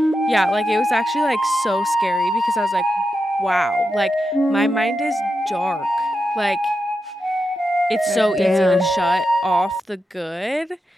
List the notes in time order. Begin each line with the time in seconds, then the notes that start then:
Already playing: D#4
0.13 G5
0.55 G#5
0.96 A#5
1.33 C6
1.71 A#5
2.79 G#5
3.14 G5
3.50 F5
3.91 D#5
4.34 C#4
4.73 F5
5.11 G5
5.47 G#5
5.80 A#5
6.14 G#5
7.21 F#5
7.57 F5
7.96 D#5
8.38 C#5
8.81 A#5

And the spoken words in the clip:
yeah, like it was actually like so scary because I was like, wow, like my mind is dark. Like it's Like, so easy to shut off the good